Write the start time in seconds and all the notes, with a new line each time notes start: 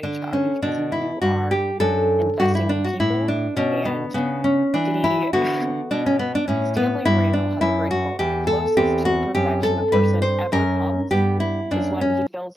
0.03 D3 D4
0.33 C#4
0.62 B2 D4
0.92 E4
1.22 G2 F#4
1.51 G4
1.80 F#2 D4 A4
2.40 G2 F#4
2.55 E4
2.69 D4
2.84 F#4
3.00 A2 E4
3.28 D4
3.56 B2 C#4 D4
3.85 B3
4.14 C#3 B3
4.44 C#4
4.74 E3 D4
5.04 E4
5.33 D3 B3 F#4
5.91 B2 D4
6.06 C#4
6.19 B3
6.35 D4
6.48 A2 C#4
6.77 B3
7.05 G2 B3 E4
7.33 D4
7.61 F#2 E4
7.91 F#4
8.19 E2 G4
8.47 A4
8.77 E2 C4 G4
9.05 F#4
9.35 F#2 G4
9.63 A4
9.92 G2 B4
10.22 C5
10.52 F#2 C#4 A#4
11.11 G2 B3 G4
11.40 E4
11.71 F#2 A#3 D4
12.01 C#4